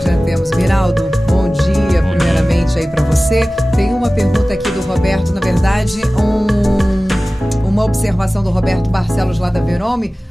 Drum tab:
HH |--------------o-|--------------o-|------o-------o-|----------------|
SH |x-xxx-xxx-xxx-xx|x-xxx-xxx-xxx-xx|x-xxx-xxx-xxx-xx|----------------|
CP |--------------x-|--------------x-|--------------x-|----------------|
SD |---r--rr--r---r-|---r--rr----r---|---r---r--r-r-r-|----------------|
BD |o---o---o---o---|o---o---o---o---|o---o---o---o---|----------------|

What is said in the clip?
Já temos. Miraldo, bom dia, bom primeiramente dia. aí para você. Tem uma pergunta aqui do Roberto, na verdade, um uma observação do Roberto Barcelos lá da Verome.